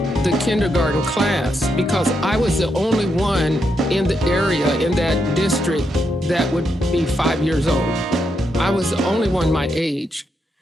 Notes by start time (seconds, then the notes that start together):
Already playing: A#3 D#4 F4 G4 G#4 C#5
0.03 snare
0.15 G#1 C4 G#4 A#5, kick, closed hi-hat
0.31 C2 F3 C#4 D#4 F4 G#4 D#5 G#5, snare, closed hi-hat
0.59 B1 F5, kick, open hi-hat
0.74 C2 G3 C4 D#4 G4 C5, kick, closed hi-hat
1.03 closed hi-hat
1.19 G1 C4 D#4 G4 C5, snare, closed hi-hat
1.46 C3, kick, closed hi-hat
1.61 C3 G3 A#3 C4 C#4 D#4 F4 G4 D#5, kick, closed hi-hat
1.88 G1 A#3 C#4 F4, closed hi-hat
2.05 G3 A#3 C4 D#4 G4 C5, snare, closed hi-hat
2.32 D2, kick, closed hi-hat
2.42 snare
2.48 D#2 A#3 D#4 G4 A#4, kick, closed hi-hat
2.75 closed hi-hat
2.91 A#1 A#3 D#4 G4 A#4, snare, closed hi-hat
3.18 kick, closed hi-hat
3.26 D#2
3.35 D#3 A#3 D#4 G4 A#4, kick, closed hi-hat
3.50 snare
3.62 A#1 A#5, kick, closed hi-hat
3.77 C#2 A#3 D#4 G4 A#4 G5, snare, closed hi-hat
4.05 G1 D#5, kick, open hi-hat
4.14 snare
4.21 G#1 G#3 C4 D#4 G#4 C5, kick, closed hi-hat
4.49 closed hi-hat
4.58 snare
4.64 D#2 C4 D#4 G#4 A#4 C5, snare, closed hi-hat
4.92 G#2 C4 G#4, kick, closed hi-hat
5.08 G#2 G3 A#3 C4 C#4 D#4 F4 G#4 C5, kick, closed hi-hat
5.23 snare
5.36 D#2 A#3 C#4 F4, closed hi-hat
5.51 G#3 C4 D#4 G#4 C5, snare, closed hi-hat
5.79 E1, kick, closed hi-hat
5.88 snare
5.94 F1 C4 F4 G#4 C5, kick, closed hi-hat
6.22 closed hi-hat
6.31 snare
6.37 C2 C4 F4 G#4 C5, snare, closed hi-hat
6.65 F2, kick, closed hi-hat
6.81 F2 C4 F4 G#4 C5, kick, closed hi-hat
6.97 snare
7.09 C2, kick, closed hi-hat
7.24 D#2 C4 F4 G#4 C5, snare, closed hi-hat
7.52 A1, kick, closed hi-hat
7.61 snare
7.67 A#1 F3 A#3 C#4 D#4 F4 A#4 C#5, kick, closed hi-hat
7.95 closed hi-hat
8.11 F2 C#4 F4 A#4 C#5, snare, closed hi-hat
8.38 A#2, kick, closed hi-hat
8.54 A#2 A#3 C#4 F4 A#4 C#5, kick, closed hi-hat
8.81 F2 C#4 F4 G#4, closed hi-hat
8.97 C#4 F4 A#4 C#5, snare, closed hi-hat
9.25 D2, kick, open hi-hat
9.41 D#2 D#4 G4 A#4 C5, kick, closed hi-hat
9.69 closed hi-hat